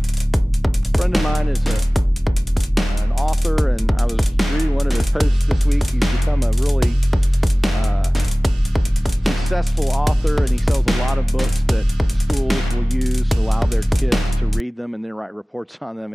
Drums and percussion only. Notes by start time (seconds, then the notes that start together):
0.04 closed hi-hat
0.09 closed hi-hat
0.14 closed hi-hat
0.17 closed hi-hat
0.20 closed hi-hat
0.34 kick, closed hi-hat
0.54 closed hi-hat
0.65 kick
0.74 closed hi-hat
0.85 closed hi-hat
0.94 kick, closed hi-hat
0.98 closed hi-hat
1.01 closed hi-hat
1.15 snare, closed hi-hat
1.35 closed hi-hat
1.55 closed hi-hat
1.66 snare, closed hi-hat
1.71 closed hi-hat
1.76 closed hi-hat
1.79 closed hi-hat
1.82 closed hi-hat
1.96 kick, closed hi-hat
2.16 closed hi-hat
2.27 kick
2.36 closed hi-hat
2.47 closed hi-hat
2.57 kick, closed hi-hat
2.60 closed hi-hat
2.64 closed hi-hat
2.77 snare, closed hi-hat
2.97 closed hi-hat
3.18 closed hi-hat
3.28 closed hi-hat
3.33 closed hi-hat
3.38 closed hi-hat
3.42 closed hi-hat
3.45 closed hi-hat
3.58 kick, closed hi-hat
3.79 closed hi-hat
3.89 kick
3.99 closed hi-hat
4.09 closed hi-hat
4.19 kick, closed hi-hat
4.23 closed hi-hat
4.26 closed hi-hat
4.39 snare, closed hi-hat
4.60 closed hi-hat
4.80 closed hi-hat
4.91 snare, closed hi-hat
4.95 closed hi-hat
5.00 kick, closed hi-hat
5.04 closed hi-hat
5.07 closed hi-hat
5.20 kick, closed hi-hat, ride
5.41 closed hi-hat
5.51 kick
5.61 closed hi-hat
5.72 closed hi-hat
5.81 kick, closed hi-hat
5.85 closed hi-hat
5.88 closed hi-hat
6.02 snare, closed hi-hat
6.22 closed hi-hat
6.42 closed hi-hat
6.53 closed hi-hat
6.58 closed hi-hat
6.62 closed hi-hat
6.66 closed hi-hat
6.69 closed hi-hat
6.82 kick, closed hi-hat, ride
7.03 closed hi-hat
7.13 kick
7.23 closed hi-hat
7.34 closed hi-hat
7.43 kick, closed hi-hat
7.47 closed hi-hat
7.50 closed hi-hat
7.64 snare, closed hi-hat
7.84 closed hi-hat
8.04 closed hi-hat
8.15 snare, closed hi-hat
8.20 closed hi-hat
8.25 closed hi-hat
8.28 closed hi-hat
8.31 closed hi-hat
8.45 kick, closed hi-hat, ride
8.65 closed hi-hat
8.75 kick
8.85 closed hi-hat
8.96 closed hi-hat
9.05 kick, closed hi-hat
9.09 closed hi-hat
9.12 closed hi-hat
9.26 snare, closed hi-hat
9.46 closed hi-hat
9.67 closed hi-hat
9.77 closed hi-hat
9.82 closed hi-hat
9.87 closed hi-hat
9.90 closed hi-hat
9.93 closed hi-hat
10.07 kick, closed hi-hat, ride
10.27 closed hi-hat
10.38 kick
10.47 closed hi-hat
10.58 closed hi-hat
10.68 kick, closed hi-hat
10.71 closed hi-hat
10.74 closed hi-hat
10.88 snare, closed hi-hat
11.08 closed hi-hat
11.28 closed hi-hat
11.39 snare, closed hi-hat
11.44 closed hi-hat
11.49 closed hi-hat
11.53 closed hi-hat
11.56 closed hi-hat
11.69 kick, closed hi-hat, ride
11.89 closed hi-hat
12.00 kick
12.10 closed hi-hat
12.20 closed hi-hat
12.30 kick, closed hi-hat
12.33 closed hi-hat
12.37 closed hi-hat
12.50 snare, closed hi-hat
12.71 closed hi-hat
12.91 closed hi-hat
13.01 closed hi-hat
13.06 closed hi-hat
13.11 closed hi-hat
13.14 closed hi-hat
13.18 closed hi-hat
13.31 kick, closed hi-hat, ride
13.51 closed hi-hat
13.62 kick
13.72 closed hi-hat
13.82 closed hi-hat
13.92 kick, closed hi-hat
13.96 closed hi-hat
13.99 closed hi-hat
14.12 snare, closed hi-hat
14.32 closed hi-hat
14.53 closed hi-hat